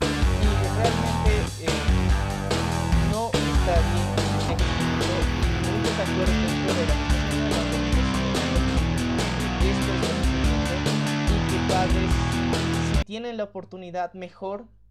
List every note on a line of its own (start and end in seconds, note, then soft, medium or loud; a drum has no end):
0.01 0.20 D2 medium
0.01 0.22 D3 loud
0.01 snare loud
0.01 open hi-hat medium
0.22 0.41 F#1 medium
0.22 0.43 F#2 medium
0.22 kick loud
0.22 open hi-hat medium
0.43 0.82 G1 loud
0.43 0.85 G2 medium
0.43 kick loud
0.43 open hi-hat medium
0.64 open hi-hat medium
0.84 1.23 E1 loud
0.84 1.26 E2 medium
0.84 snare loud
0.84 open hi-hat medium
1.06 snare soft
1.06 open hi-hat medium
1.26 1.45 E1 medium
1.26 1.46 E2 loud
1.26 kick loud
1.26 open hi-hat medium
1.47 muted picked electric bass stroke soft
1.47 muted overdriven electric guitar stroke medium
1.47 open hi-hat medium
1.68 1.87 D2 medium
1.68 1.88 D3 loud
1.68 snare loud
1.68 open hi-hat medium
1.88 2.08 F#1 medium
1.88 2.09 F#2 loud
1.88 kick loud
1.88 open hi-hat medium
2.09 2.48 G1 loud
2.09 2.51 G2 medium
2.09 kick loud
2.09 open hi-hat medium
2.30 open hi-hat medium
2.50 2.89 E1 loud
2.50 2.91 E2 medium
2.50 snare loud
2.50 open hi-hat medium
2.71 open hi-hat medium
2.92 3.12 E1 medium
2.92 3.12 E2 loud
2.92 kick medium
2.92 open hi-hat medium
3.13 muted overdriven electric guitar stroke medium
3.13 open hi-hat medium
3.34 3.53 D2 medium
3.34 3.54 D3 loud
3.34 snare loud
3.34 open hi-hat medium
3.55 3.74 F#1 medium
3.55 3.75 F#2 loud
3.55 kick loud
3.55 open hi-hat medium
3.76 4.14 G1 medium
3.76 4.16 G2 medium
3.76 kick medium
3.76 open hi-hat medium
3.97 open hi-hat medium
4.17 4.56 G1 medium
4.17 4.58 G2 medium
4.17 snare loud
4.17 open hi-hat medium
4.39 snare medium
4.49 floor tom medium
4.59 4.78 E1 medium
4.59 4.78 E2 medium
4.59 4.79 B2 medium
4.59 4.79 E3 medium
4.59 kick medium
4.59 crash medium
4.79 4.99 E1 medium
4.79 5.00 E2 medium
4.79 5.00 B2 medium
4.79 5.01 E3 medium
4.79 closed hi-hat medium
5.00 5.19 G1 medium
5.00 5.21 E2 medium
5.00 5.22 B2 medium
5.00 5.22 E3 loud
5.00 snare loud
5.00 closed hi-hat medium
5.22 5.41 E1 medium
5.22 5.42 E2 medium
5.22 5.43 B2 medium
5.22 5.43 E3 medium
5.22 kick medium
5.22 closed hi-hat medium
5.42 5.81 E1 medium
5.42 5.63 E2 medium
5.42 5.63 B2 medium
5.42 5.63 E3 medium
5.42 kick loud
5.42 closed hi-hat medium
5.63 5.84 E2 medium
5.63 5.84 B2 medium
5.63 5.84 E3 medium
5.63 closed hi-hat medium
5.84 6.05 E2 medium
5.84 6.23 E2 medium
5.84 6.06 B2 medium
5.84 6.06 E3 medium
5.84 snare medium
5.84 closed hi-hat medium
6.05 6.25 E2 medium
6.05 6.26 B2 medium
6.05 6.26 E3 medium
6.05 closed hi-hat medium
6.26 6.46 D2 medium
6.26 6.47 D3 medium
6.26 6.47 A3 loud
6.26 6.48 D4 loud
6.26 kick medium
6.26 closed hi-hat medium
6.47 6.66 D2 medium
6.47 6.68 D3 medium
6.47 6.69 A3 medium
6.47 6.69 D4 medium
6.47 closed hi-hat medium
6.68 6.87 F#2 medium
6.68 6.88 D3 medium
6.68 6.89 A3 medium
6.68 6.89 D4 medium
6.68 snare medium
6.68 closed hi-hat medium
6.88 7.08 D2 medium
6.88 7.09 D3 medium
6.88 7.10 A3 medium
6.88 7.10 D4 medium
6.88 kick medium
6.88 closed hi-hat medium
7.10 7.48 D2 medium
7.10 7.30 D3 medium
7.10 7.31 A3 medium
7.10 7.31 D4 medium
7.10 kick loud
7.10 closed hi-hat medium
7.31 7.51 D3 medium
7.31 7.52 A3 medium
7.31 7.52 D4 medium
7.31 closed hi-hat medium
7.51 7.90 B1 medium
7.51 7.72 D3 medium
7.51 7.73 A3 medium
7.51 7.73 D4 medium
7.51 snare loud
7.51 closed hi-hat medium
7.72 7.93 D3 medium
7.72 7.93 A3 medium
7.72 7.93 D4 medium
7.72 closed hi-hat medium
7.92 8.12 C2 medium
7.92 8.14 C3 medium
7.92 8.15 G3 medium
7.92 8.15 C4 loud
7.92 kick medium
7.92 closed hi-hat medium
8.14 8.33 C2 medium
8.14 8.34 C3 medium
8.14 8.35 G3 medium
8.14 8.35 C4 medium
8.14 closed hi-hat medium
8.34 8.55 E2 medium
8.34 8.55 C3 medium
8.34 8.56 G3 loud
8.34 8.56 C4 loud
8.34 snare medium
8.34 closed hi-hat medium
8.55 8.75 F#2 medium
8.55 8.76 C3 medium
8.55 8.76 G3 medium
8.55 8.76 C4 medium
8.55 kick medium
8.55 closed hi-hat medium
8.67 snare soft
8.77 9.15 E1 medium
8.77 8.97 E2 medium
8.77 8.98 B2 medium
8.77 8.98 E3 medium
8.77 kick medium
8.77 closed hi-hat medium
8.97 9.18 E2 medium
8.97 9.18 B2 medium
8.97 9.18 E3 medium
8.97 closed hi-hat medium
9.18 9.57 B1 medium
9.18 9.38 E2 medium
9.18 9.39 B2 medium
9.18 9.39 E3 medium
9.18 snare loud
9.18 closed hi-hat medium
9.40 9.59 E2 medium
9.40 9.59 B2 medium
9.40 9.60 E3 medium
9.40 closed hi-hat medium
9.60 9.79 C2 medium
9.60 9.81 C3 medium
9.60 9.81 G3 loud
9.60 9.82 C4 loud
9.60 kick medium
9.60 closed hi-hat medium
9.81 10.01 C2 medium
9.81 10.01 C3 medium
9.81 10.02 G3 medium
9.81 10.03 C4 medium
9.81 closed hi-hat medium
10.02 10.21 E2 medium
10.02 10.23 C3 medium
10.02 10.23 G3 medium
10.02 10.24 C4 loud
10.02 snare loud
10.02 closed hi-hat medium
10.23 10.42 C#2 medium
10.23 10.43 C3 medium
10.23 10.43 G3 medium
10.23 10.44 C4 medium
10.23 kick medium
10.23 closed hi-hat medium
10.44 10.82 D2 medium
10.44 10.64 D3 medium
10.44 10.64 A3 medium
10.44 10.65 D4 medium
10.44 kick loud
10.44 closed hi-hat medium
10.65 10.84 D3 medium
10.65 10.85 A3 medium
10.65 10.85 D4 medium
10.65 closed hi-hat medium
10.86 11.05 D3 medium
10.86 11.24 D3 medium
10.86 11.05 A3 medium
10.86 11.06 D4 medium
10.86 snare medium
10.86 closed hi-hat medium
11.06 11.26 D3 medium
11.06 11.26 A3 medium
11.06 11.26 D4 medium
11.06 closed hi-hat medium
11.27 11.47 E1 medium
11.27 11.48 E2 loud
11.27 11.48 B2 medium
11.27 11.49 E3 loud
11.27 kick medium
11.27 closed hi-hat medium
11.48 11.67 E1 medium
11.48 11.68 E2 medium
11.48 11.69 B2 medium
11.48 11.69 E3 medium
11.48 closed hi-hat medium
11.69 11.88 G1 medium
11.69 11.89 E2 medium
11.69 11.89 B2 medium
11.69 11.90 E3 medium
11.69 snare loud
11.69 closed hi-hat medium
11.90 12.09 E1 medium
11.90 12.10 E2 medium
11.90 12.10 B2 medium
11.90 12.11 E3 medium
11.90 kick medium
11.90 closed hi-hat medium
12.10 12.49 E1 medium
12.10 12.32 E2 medium
12.10 12.32 B2 medium
12.10 12.33 E3 medium
12.10 kick loud
12.10 closed hi-hat medium
12.32 12.52 E2 medium
12.32 12.52 B2 medium
12.32 12.53 E3 medium
12.32 closed hi-hat medium
12.52 12.91 E2 medium
12.52 12.73 E2 medium
12.52 12.74 B2 medium
12.52 12.74 E3 medium
12.52 snare loud
12.52 closed hi-hat medium
12.73 12.94 E2 medium
12.73 12.94 B2 medium
12.73 12.94 E3 medium
12.73 closed hi-hat medium
12.94 13.02 D2 medium
12.94 13.02 D3 loud
12.94 13.02 A3 medium
12.94 13.02 D4 loud
12.94 kick medium
12.94 closed hi-hat medium